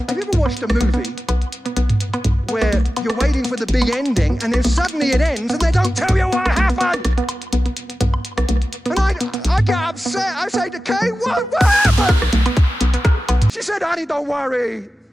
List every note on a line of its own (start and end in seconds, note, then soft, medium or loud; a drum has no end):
0.08 0.12 B3 loud
0.08 closed hi-hat medium
0.22 closed hi-hat soft
0.33 0.48 B1 loud
0.33 closed hi-hat medium
0.33 mid tom medium
0.46 0.50 B3 loud
0.46 high woodblock medium
0.57 closed hi-hat medium
0.70 0.76 B1 medium
0.70 cross-stick medium
0.70 closed hi-hat soft
0.81 0.96 B1 loud
0.81 0.89 B3 medium
0.81 closed hi-hat loud
0.81 high conga medium
0.94 0.96 B3 loud
0.94 closed hi-hat soft
1.05 closed hi-hat medium
1.18 closed hi-hat soft
1.28 1.44 B1 medium
1.28 1.34 B3 loud
1.28 closed hi-hat loud
1.28 high woodblock medium
1.42 closed hi-hat soft
1.52 closed hi-hat medium
1.66 1.73 B3 medium
1.66 closed hi-hat soft
1.77 1.92 B1 medium
1.77 1.80 B3 loud
1.77 closed hi-hat loud
1.90 closed hi-hat soft
1.90 mid tom medium
2.00 closed hi-hat medium
2.14 2.18 B3 loud
2.14 closed hi-hat soft
2.14 high woodblock medium
2.24 2.40 B1 loud
2.24 closed hi-hat medium
2.24 mid tom medium
2.48 2.57 B3 medium
2.48 closed hi-hat medium
2.62 2.68 B1 medium
2.62 2.64 B3 loud
2.62 cross-stick medium
2.62 closed hi-hat soft
2.73 2.88 B1 loud
2.73 closed hi-hat medium
2.73 high conga medium
2.86 closed hi-hat soft
2.96 3.02 B3 loud
2.96 closed hi-hat medium
2.96 high woodblock medium
3.10 cross-stick medium
3.10 closed hi-hat soft
3.20 3.36 B1 medium
3.20 3.26 B3 medium
3.20 cross-stick medium
3.20 closed hi-hat medium
3.34 closed hi-hat soft
3.44 3.50 B3 medium
3.44 closed hi-hat medium
3.58 closed hi-hat soft
3.69 3.84 A1 medium
3.69 closed hi-hat medium
3.82 3.89 B3 medium
3.82 closed hi-hat soft
3.82 high woodblock medium
3.93 closed hi-hat medium
3.93 high woodblock medium
4.06 closed hi-hat soft
4.17 4.32 B1 medium
4.17 4.25 B3 medium
4.17 closed hi-hat medium
4.17 mid tom medium
4.30 4.34 B3 medium
4.41 closed hi-hat medium
4.54 4.60 B1 medium
4.54 cross-stick medium
4.54 closed hi-hat soft
4.65 4.80 B1 loud
4.65 4.70 B3 loud
4.65 closed hi-hat medium
4.65 high conga medium
4.78 closed hi-hat soft
4.78 high woodblock medium
4.89 closed hi-hat medium
5.01 5.09 B3 medium
5.01 closed hi-hat soft
5.13 5.28 B1 medium
5.13 5.18 B3 medium
5.13 closed hi-hat loud
5.25 closed hi-hat soft
5.36 closed hi-hat medium
5.50 5.54 B3 loud
5.50 closed hi-hat soft
5.60 5.76 B1 medium
5.60 closed hi-hat medium
5.60 high woodblock medium
5.74 closed hi-hat soft
5.74 mid tom medium
5.84 5.93 B3 medium
5.84 closed hi-hat medium
5.97 6.02 B3 medium
5.97 closed hi-hat soft
6.09 6.24 B1 loud
6.09 closed hi-hat medium
6.09 mid tom medium
6.33 6.38 B3 loud
6.33 closed hi-hat medium
6.46 6.52 B1 medium
6.46 cross-stick medium
6.46 closed hi-hat soft
6.46 high woodblock medium
6.57 6.72 B1 loud
6.57 closed hi-hat medium
6.57 high conga medium
6.70 6.77 B3 medium
6.70 closed hi-hat soft
6.81 6.86 B3 medium
6.81 closed hi-hat medium
6.94 cross-stick medium
6.94 closed hi-hat soft
7.05 7.20 B1 medium
7.05 cross-stick medium
7.05 closed hi-hat medium
7.18 7.22 B3 loud
7.18 closed hi-hat soft
7.29 closed hi-hat medium
7.29 high woodblock medium
7.42 closed hi-hat soft
7.53 7.68 B1 medium
7.53 7.61 B3 medium
7.53 closed hi-hat medium
7.66 7.70 B3 medium
7.66 closed hi-hat soft
7.77 closed hi-hat medium
7.90 closed hi-hat soft
8.00 8.16 B1 loud
8.00 8.06 B3 medium
8.00 closed hi-hat medium
8.00 mid tom medium
8.14 high woodblock medium
8.25 closed hi-hat medium
8.38 8.44 B1 medium
8.38 8.45 B3 medium
8.38 cross-stick medium
8.38 closed hi-hat soft
8.49 8.64 B1 loud
8.49 8.54 B3 medium
8.49 closed hi-hat medium
8.49 high conga soft
8.62 closed hi-hat soft
8.73 closed hi-hat medium
8.86 8.90 B3 loud
8.86 closed hi-hat soft
8.97 9.12 B1 medium
8.97 closed hi-hat medium
8.97 high woodblock medium
9.10 closed hi-hat soft
9.21 9.29 B3 medium
9.21 closed hi-hat medium
9.34 9.38 B3 medium
9.34 closed hi-hat soft
9.45 9.60 B1 medium
9.45 closed hi-hat medium
9.58 closed hi-hat soft
9.58 mid tom medium
9.69 9.74 B3 loud
10.06 10.13 B3 medium
10.17 10.22 B3 medium
10.54 10.58 B3 loud
10.89 10.94 B3 medium
11.02 11.09 F#3 loud
11.26 11.30 A3 medium
11.37 11.40 B4 loud
11.61 11.66 B3 loud
11.61 kick loud
11.61 closed hi-hat medium
11.61 downlifter medium
11.61 high woodblock medium
11.74 closed hi-hat soft
11.85 12.00 B1 loud
11.85 closed hi-hat medium
11.85 mid tom medium
11.98 12.05 B3 medium
11.98 closed hi-hat soft
12.09 12.14 B3 medium
12.09 kick loud
12.09 cross-stick medium
12.09 closed hi-hat medium
12.22 12.28 B1 medium
12.22 cross-stick medium
12.33 12.48 B1 loud
12.33 closed hi-hat medium
12.33 high conga medium
12.46 12.50 B3 loud
12.46 closed hi-hat soft
12.46 high woodblock medium
12.57 kick loud
12.57 closed hi-hat medium
12.81 12.96 B1 medium
12.81 12.89 B3 medium
12.81 closed hi-hat loud
12.94 12.98 B3 medium
12.94 closed hi-hat soft
13.05 kick loud
13.05 cross-stick medium
13.05 closed hi-hat medium
13.29 13.44 B1 medium
13.29 13.34 B3 loud
13.29 closed hi-hat medium
13.29 high woodblock medium
13.42 closed hi-hat soft
13.42 mid tom loud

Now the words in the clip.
Have you ever watched a movie where you're waiting for the big ending and then suddenly it ends and they don't tell you what happened? And I, I get upset. I say to Kay, what, what happened? She said, honey, don't worry.